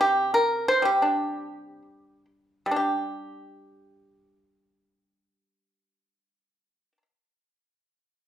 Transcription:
pipa
Already playing: C3
0.01 G4
0.34 A#4
0.68 C5
0.82 G3 G4
1.02 D4
2.66 G3
2.71 D4
2.76 G4

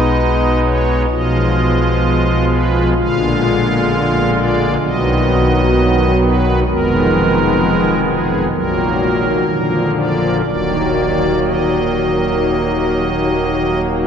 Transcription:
pipe organ
Already playing: B1 B2 G#3 B3 D#4 D#5
0.64 C#5
1.10 B1 B2 F3 G#3 F4 D#5
2.49 B4
2.97 A#1 A#2 D3 G#3 F4 F5
4.35 D5
4.81 B1 B2 D#3 F#3 B3 D#5
6.20 B4
6.67 F1 F2 D#3 G#3 B3 A#4
8.05 G#4
8.52 A#1 A#2 D#3 F#3 A#3 A#4
9.46 A#1 A#2 D3 F3 A#3
9.95 D5
10.44 D#1 D#2 D#3 F#3 A#3 D5
11.43 D#5

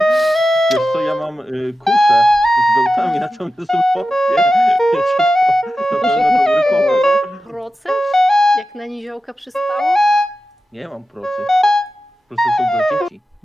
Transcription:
soprano saxophone
Already playing: D#5
0.35 E5
0.77 C5
1.87 G#5
2.45 A#5
2.86 F#5
3.69 F#5
3.96 A#4
4.11 C#5
4.37 F5
4.52 F#5
4.79 A#4
4.95 C#5
5.19 F5
5.35 F#5
5.63 A#4
5.77 C#5
6.03 F5
6.19 F#5
6.47 D#5
6.62 D5
6.88 C5
7.03 C#5
7.88 C#5
8.13 F#5
8.29 G#5
9.55 C#5
9.80 F#5
9.96 G#5
11.24 C#5
11.49 F#5
11.63 G#5
12.38 A#5
12.48 G#5
12.58 F#5
12.68 F5
12.80 D#5
12.90 C#5
13.02 F4

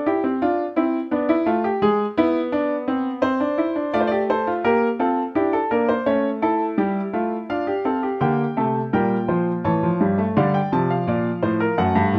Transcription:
grand piano
0.06 E4 G4
0.24 C4
0.42 D4 F4
0.76 C4 E4
1.11 B3 D4
1.29 E4
1.46 A3 F4
1.64 G4
1.82 G#3 G#4
2.17 B3 E4
2.52 D4
2.88 C4
3.22 C4 C5
3.40 D4
3.58 E4
3.76 D4
3.94 A3 F4 D5
4.01 C5
4.07 D5
4.11 G4
4.30 A4 C5
4.47 F4
4.64 A#3 G4 A#4
4.99 C4 F4 A4
5.35 D4 E4 G4
5.53 A4
5.71 A#3 D4 A#4
5.89 C5
6.06 A3 C#4 C#5
6.42 E4 A4
6.78 G3 G4
7.13 A3 F4
7.50 D4 F4 F5
7.67 G4
7.85 C4 A4
8.03 G4
8.20 D3 A#3 G4 G5
8.57 C3 A3 A4
8.93 A#2 G3 A#4 G5
9.28 F3 C5
9.64 A2 E3 C#5 A5
9.83 F3
10.00 G2 G3
10.18 A3
10.37 D3 G3 D5 F5
10.54 G5
10.72 C3 F3 A5
10.90 F5
11.07 A#2 D5
11.43 A2 C5
11.60 A#4
11.78 F#2 A3 A4 F#5
11.95 G2
12.14 A2

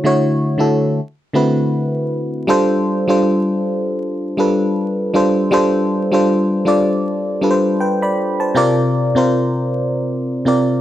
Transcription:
fm electric piano
Already playing: D3 A3 E4 F#4 C#5
0.04 D3 A3 E4 F#4 C#5
0.58 D3 A3 E4 F#4 A4
1.33 D3 A3 C4 E4 F#4 B4
2.47 G3 D4 F4 A4 C5
3.08 G3 D4 F4 A4 C5
4.37 G3 D4 F4 A4 B4
5.14 G3 D4 F4 A4 C5
5.51 G3 D4 F4 A4 C5
6.11 G3 D4 F4 A4 C5
6.65 G3 D4 F4 A4 D5
7.41 G3 D4 F4 A4 B4
7.51 C5
7.80 B4 G5
8.02 D5 B5
8.40 C5 A5
8.55 C3 C4 F4 A#4 D5
9.15 C3 C4 F4 A#4 C5
10.45 C3 C4 F4 A#4 D5

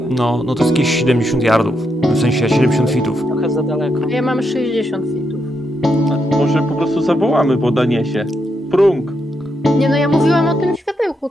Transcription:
fm electric piano
Already playing: E3 B3 D#4 F#4 G4 G#4
0.60 E3 B3 D#4 F#4 B4
2.03 D3 A3 C#4 E4 F#4
2.50 D3 A3 C#4 E4 A4
5.83 D3 A3 C#4 E4 A4
6.31 D3 A3 C#4 E4 A4
9.64 D3 A3 C#4 E4 A4
10.12 D3 A3 C#4 E4 G4
10.20 A4

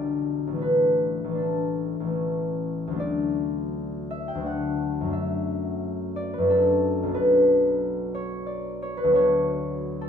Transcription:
harp
Already playing: B1 D3 G3 D4 D5 E5
0.47 A1 E3
0.54 A3 D4
0.62 B4
1.24 A1
1.28 E3 A3 B4
1.35 D4 A4
2.00 A1 E3
2.07 A3
2.11 C#4
2.87 D2 F#3
2.93 A3 D4
3.00 D5
4.11 E5
4.28 G5
4.35 D2 F#3
4.40 A3 D4
4.46 F#5
5.01 F#2 F#3
5.07 A3 D4
5.13 E5
6.16 D5
6.33 B4
6.38 F#2 F#3
6.44 A3 D4
6.50 A4
7.03 B1 F#3
7.09 B3 D4
7.15 B4
8.15 C#5
8.46 D5
8.82 C#5
8.97 B4
9.04 D2 F#3
9.10 B3 D4
9.15 C#5
10.01 A4

